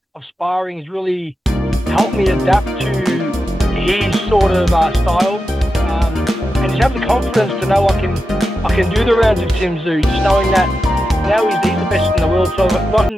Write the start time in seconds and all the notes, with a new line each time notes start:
1.46 C2 A#3 D#4 F4 D5, kick, closed hi-hat
1.73 kick, closed hi-hat
1.86 D#2 A#3 D#4 F4 D5, closed hi-hat
1.99 snare, clap
2.13 C2, closed hi-hat
2.26 C3 A#3 D#4 F4 D5, kick, closed hi-hat
2.40 closed hi-hat
2.53 kick, closed hi-hat
2.66 A#3 D#4 F4 D5, closed hi-hat
2.80 C2, closed hi-hat
2.94 closed hi-hat
3.06 C3, snare, clap
3.19 A#3 D#4 F4 D5
3.33 C2, closed hi-hat
3.47 F#1, closed hi-hat
3.60 F1 G#3 F4 G4 D#5, kick, closed hi-hat
3.88 closed hi-hat
4.00 G1 G#3 F4 G4 D#5, closed hi-hat
4.13 snare, clap
4.27 F1
4.41 F2 G#3 F4 G4 D#5, kick, closed hi-hat
4.54 closed hi-hat
4.68 kick, closed hi-hat
4.81 G#3 F4 G4 D#5, closed hi-hat
4.95 A#1, kick, closed hi-hat
5.08 closed hi-hat
5.21 snare, clap
5.35 D#5
5.48 C#2 G5, closed hi-hat
5.61 D#5, kick, closed hi-hat
5.75 C2 A#3 D#4 F4 D5, kick, closed hi-hat
5.89 closed hi-hat
6.02 kick, closed hi-hat
6.15 D#2 A#3 D#4 F4 D5, closed hi-hat
6.28 snare, clap
6.42 C2
6.55 C3 A#3 D#4 F4 D5, kick, closed hi-hat
6.69 closed hi-hat
6.82 kick, closed hi-hat
6.96 A#3 D#4 F4 D5
7.08 C2, closed hi-hat
7.22 closed hi-hat
7.35 C3, snare, clap
7.49 A#3 D#4 F4 D5
7.62 C2, closed hi-hat
7.76 F#1, closed hi-hat
7.89 F1 G#3 F4 G4 D#5, kick, closed hi-hat
8.16 closed hi-hat
8.29 G1 G#3 F4 G4 D#5, closed hi-hat
8.42 snare, clap
8.56 F1
8.69 F2 G#3 F4 G4 D#5, kick, closed hi-hat
8.83 closed hi-hat
8.96 G2 G#3 F4 G4 B4, kick, closed hi-hat
9.10 G#3 F4 G4 B4
9.23 G2, kick, closed hi-hat
9.36 F2, closed hi-hat
9.49 kick, crash
10.03 C2 A#3 D#4 F4 D5 G5, kick, crash
10.30 C6, kick, closed hi-hat
10.43 A#1 A#3 D#4 F4 D5, closed hi-hat
10.56 C2, snare, clap
10.70 closed hi-hat
10.83 C2 A#3 D#4 F4 D5 A#5, kick, closed hi-hat
10.97 closed hi-hat
11.10 D#2 G5, kick, closed hi-hat
11.23 A#3 D#4 F4 D5
11.38 G5, closed hi-hat
11.51 closed hi-hat
11.64 F2, snare, clap
11.77 A#3 D#4 F4 D5
11.91 F#1 D#5, open hi-hat
12.05 closed hi-hat
12.17 F1 G#3 F4 G4 D#5, kick, closed hi-hat
12.45 closed hi-hat
12.58 A#1 G#3 F4 G4 D#5, closed hi-hat
12.70 G#1 F5, snare, clap
12.98 G1 G#3 F4 G4 D#5, kick, closed hi-hat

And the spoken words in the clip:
of sparring has really helped me adapt to his sort of uh, style. Um, and just have the confidence to know I can I can do the rounds of Tim Tszyu, just knowing that now he's he's the best in the world. So if I can